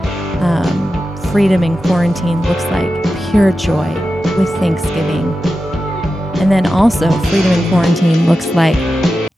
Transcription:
0.03 0.27 G1 medium
0.03 0.32 G2 medium
0.03 0.32 D3 medium
0.03 0.61 G3 medium
0.03 0.33 G3 medium
0.03 0.64 B3 medium
0.03 0.63 D4 medium
0.03 0.65 A4 medium
0.03 kick loud
0.03 open hi-hat soft
0.34 0.57 G1 medium
0.34 0.61 G2 medium
0.34 0.61 D3 medium
0.34 kick medium
0.62 0.87 G1 medium
0.62 0.91 G2 medium
0.62 0.91 D3 medium
0.62 0.93 G3 medium
0.62 0.93 B3 medium
0.62 0.94 D4 medium
0.62 0.91 A4 medium
0.62 snare loud
0.62 open hi-hat soft
0.93 1.17 G1 medium
0.93 1.21 G2 medium
0.93 1.21 D3 medium
0.93 1.23 B3 soft
0.93 1.22 D4 soft
0.93 1.23 A4 medium
0.93 kick medium
1.22 1.47 G1 medium
1.22 1.51 G2 medium
1.22 1.51 D3 medium
1.22 1.81 G3 medium
1.22 1.83 B3 medium
1.22 1.83 D4 medium
1.22 1.85 A4 medium
1.22 kick medium
1.22 open hi-hat soft
1.54 1.77 G1 medium
1.54 1.81 G2 medium
1.54 1.81 D3 medium
1.83 2.07 G1 medium
1.83 2.12 G2 medium
1.83 2.12 D3 medium
1.83 2.13 G3 medium
1.83 2.13 B3 medium
1.83 2.14 D4 medium
1.83 2.12 A4 medium
1.83 snare loud
1.83 open hi-hat medium
2.13 2.38 G1 medium
2.13 2.42 G2 medium
2.13 2.42 D3 medium
2.13 2.43 B3 soft
2.13 2.42 D4 soft
2.13 2.44 A4 medium
2.42 2.67 F#1 medium
2.42 3.01 F#3 medium
2.42 2.73 F#3 medium
2.42 2.73 A3 medium
2.42 3.03 D4 medium
2.42 3.03 F#4 medium
2.42 3.05 A4 loud
2.42 2.74 C5 loud
2.42 kick loud
2.42 open hi-hat soft
2.46 2.73 D4 medium
2.74 2.97 F#1 medium
2.74 3.02 F#3 medium
2.74 3.02 A3 medium
2.74 3.04 A4 medium
2.74 kick medium
3.02 3.27 F#1 medium
3.02 3.33 F#3 medium
3.02 3.32 F#3 medium
3.02 3.32 A3 medium
3.02 3.34 D4 medium
3.02 3.92 E4 medium
3.02 3.33 F#4 medium
3.02 3.32 A4 medium
3.02 snare loud
3.02 open hi-hat soft
3.33 3.57 F#1 medium
3.33 3.62 F#3 medium
3.33 3.62 A3 medium
3.33 3.63 D4 soft
3.33 3.64 F#4 soft
3.33 3.64 A4 medium
3.33 kick medium
3.63 3.87 F#1 medium
3.63 4.21 F#3 medium
3.63 3.92 F#3 medium
3.63 3.92 A3 medium
3.63 4.23 D4 medium
3.63 4.23 F#4 medium
3.63 4.25 A4 medium
3.63 kick medium
3.63 open hi-hat soft
3.94 4.17 F#1 medium
3.94 4.22 F#3 medium
3.94 4.22 A3 medium
3.94 4.24 A4 medium
4.22 4.47 F#1 medium
4.22 4.53 F#3 medium
4.22 4.52 F#3 medium
4.22 4.52 A3 medium
4.22 4.54 D4 medium
4.22 4.53 F#4 medium
4.22 4.52 A4 medium
4.22 6.01 A4 medium
4.22 snare loud
4.22 open hi-hat soft
4.53 4.77 F#1 medium
4.53 4.82 F#3 medium
4.53 4.82 A3 medium
4.53 4.82 D4 soft
4.53 4.83 F#4 soft
4.53 4.83 A4 medium
4.82 5.07 G1 medium
4.82 5.13 G2 medium
4.82 5.13 D3 medium
4.82 5.41 G3 medium
4.82 5.13 G3 loud
4.82 5.43 B3 medium
4.82 5.42 D4 medium
4.82 5.44 A4 medium
4.82 kick loud
4.82 open hi-hat soft
5.14 5.37 G1 medium
5.14 5.41 G2 medium
5.14 5.41 D3 medium
5.42 5.67 G1 medium
5.42 5.71 G2 medium
5.42 5.72 D3 medium
5.42 5.73 G3 medium
5.42 5.73 B3 medium
5.42 5.74 D4 medium
5.42 5.71 A4 medium
5.42 snare loud
5.42 open hi-hat soft
5.73 5.97 G1 medium
5.73 6.01 G2 medium
5.73 6.01 D3 medium
5.73 6.04 B3 medium
5.73 6.04 D4 soft
5.73 6.03 A4 medium
5.73 kick medium
6.03 6.27 G1 medium
6.03 6.31 G2 medium
6.03 6.31 D3 medium
6.03 6.62 G3 medium
6.03 6.64 B3 medium
6.03 6.62 D4 medium
6.03 6.64 A4 medium
6.03 kick medium
6.03 high tom soft
6.33 6.57 G1 medium
6.33 6.61 G2 medium
6.33 6.61 D3 medium
6.33 snare medium
6.63 6.87 G1 medium
6.63 6.91 G2 medium
6.63 6.91 D3 medium
6.63 6.93 G3 medium
6.63 6.94 B3 medium
6.63 6.94 D4 medium
6.63 6.92 A4 medium
6.63 snare medium
6.79 kick medium
6.93 7.17 G1 medium
6.93 7.21 G2 medium
6.93 7.21 D3 medium
6.93 7.25 B3 soft
6.93 7.25 D4 soft
6.93 7.24 A4 medium
6.93 kick medium
7.09 snare medium
7.24 7.52 A1 medium
7.24 7.53 A2 loud
7.24 7.53 E3 loud
7.24 7.53 A3 loud
7.24 9.28 A3 medium
7.24 9.28 C4 medium
7.24 9.28 E4 medium
7.24 9.28 A4 medium
7.24 kick loud
7.24 crash loud
7.54 7.82 A1 medium
7.54 7.78 A2 medium
7.54 7.78 E3 medium
7.54 ride medium
7.83 snare loud
7.83 ride loud
7.83 tambourine loud
8.14 ride medium
8.43 ride medium
8.73 9.01 C2 medium
8.73 9.03 C3 medium
8.73 9.03 G3 medium
8.73 9.04 C4 loud
8.73 kick loud
8.73 ride medium
9.03 9.28 A2 loud
9.03 9.28 A3 medium
9.03 9.28 E4 medium
9.03 9.28 A4 medium
9.03 snare loud
9.03 ride loud
9.03 tambourine loud

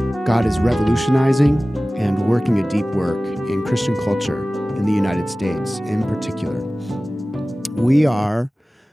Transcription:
0.00 0.24 G3 medium
0.00 0.24 C4 medium
0.00 0.24 E4 medium
0.00 0.25 B4 loud
0.13 0.73 F#4 loud
0.13 shaker soft
0.27 0.68 G3 medium
0.27 0.68 C4 medium
0.27 0.69 E4 medium
0.27 0.69 D5 medium
0.27 low conga medium
0.41 0.81 E2 medium
0.41 kick medium
0.41 high bongo medium
0.41 shaker medium
0.57 kick medium
0.57 high conga medium
0.57 shaker soft
0.71 1.27 F#3 medium
0.71 1.27 D4 medium
0.71 1.27 E4 medium
0.71 1.60 G#4 loud
0.71 1.27 B4 loud
0.71 kick medium
0.71 snare medium
0.71 shaker soft
0.87 0.97 E2 loud
1.01 high conga medium
1.01 low conga medium
1.01 shaker medium
1.16 shaker soft
1.30 1.71 F#3 medium
1.30 1.71 D4 medium
1.30 1.72 E4 medium
1.30 1.72 G#4 medium
1.30 shaker soft
1.46 1.84 B1 loud
1.46 kick medium
1.46 high conga medium
1.59 shaker medium
1.74 2.15 G3 medium
1.74 2.15 C4 medium
1.74 2.15 D4 medium
1.74 2.16 C5 loud
1.74 high bongo medium
1.74 shaker soft
1.89 6.56 A2 medium
1.89 6.56 G3 medium
1.89 8.26 D4 medium
1.89 2.50 F#4 medium
1.89 6.56 A4 medium
1.89 shaker soft
2.04 low conga medium
2.17 2.59 G3 medium
2.17 2.59 B3 medium
2.17 2.60 C4 medium
2.17 2.60 D4 medium
2.17 2.60 A4 medium
2.17 shaker medium
2.34 shaker soft
2.48 2.79 E4 medium
2.48 low conga medium
2.48 shaker soft
2.62 3.03 G3 medium
2.62 3.03 C4 medium
2.62 3.04 D4 medium
2.62 3.03 B4 medium
2.62 3.04 C5 medium
2.77 3.37 G4 medium
2.77 shaker medium
2.93 low conga medium
2.93 shaker soft
3.06 3.62 G3 medium
3.06 3.62 B3 medium
3.06 3.62 C4 medium
3.06 3.63 D4 medium
3.06 3.63 B4 medium
3.06 shaker soft
3.36 3.68 G4 medium
3.36 low conga medium
3.36 shaker medium
3.51 shaker soft
3.65 4.06 G3 medium
3.65 4.07 B3 medium
3.65 4.07 C4 medium
3.65 4.07 D4 medium
3.65 4.07 A4 medium
3.65 4.27 B4 loud
3.65 shaker soft
3.81 low conga medium
3.95 shaker medium
4.09 4.50 G3 medium
4.09 4.50 B3 medium
4.09 4.51 C4 medium
4.09 4.51 D4 medium
4.09 4.51 B4 loud
4.09 shaker soft
4.25 4.83 G4 medium
4.25 low conga medium
4.25 shaker soft
4.53 4.95 G3 medium
4.53 4.95 B3 medium
4.53 4.95 C4 medium
4.53 4.95 D4 medium
4.53 4.96 A4 medium
4.53 shaker medium
4.69 low conga medium
4.69 shaker soft
4.84 5.38 A4 medium
4.84 shaker soft
4.98 5.38 G3 medium
4.98 5.39 C4 medium
4.98 5.39 D4 medium
4.98 5.39 B4 medium
4.98 5.39 C5 medium
5.13 low conga medium
5.13 shaker medium
5.28 shaker soft
5.41 5.97 G3 medium
5.41 5.97 B3 medium
5.41 5.98 C4 medium
5.41 5.98 D4 medium
5.41 5.75 G4 medium
5.41 5.98 B4 medium
5.41 shaker soft
5.58 low conga medium
5.72 6.05 F#4 medium
5.72 shaker medium
5.87 shaker soft
6.00 6.42 G3 medium
6.00 6.42 B3 medium
6.00 6.42 C4 medium
6.00 6.42 D4 medium
6.00 6.47 E4 medium
6.00 6.43 A4 medium
6.00 low conga medium
6.00 shaker soft
6.30 shaker medium
6.45 6.85 F#3 medium
6.45 6.86 B3 medium
6.45 6.86 D4 medium
6.45 6.87 B4 medium
6.45 low conga medium
6.45 shaker soft
6.60 8.26 B2 medium
6.60 8.26 A3 medium
6.60 8.26 B4 medium
6.60 shaker soft
6.89 7.30 F#3 medium
6.89 7.30 B3 medium
6.89 7.31 D4 medium
6.89 7.31 A4 loud
6.89 low conga medium
6.89 shaker medium
7.04 shaker soft
7.19 shaker soft
7.33 7.74 F#3 medium
7.33 7.74 B3 medium
7.33 7.75 D4 medium
7.33 7.75 D5 medium
7.33 low conga medium
7.48 shaker medium
7.63 shaker soft
7.77 8.26 F#3 medium
7.77 8.26 B3 medium
7.77 8.26 D4 medium
7.77 8.26 B4 medium
7.77 low conga medium
7.77 shaker soft
8.07 shaker medium
8.22 low conga medium
8.22 shaker soft

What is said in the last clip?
God is revolutionizing and working a deep work in Christian culture in the United States in particular. We are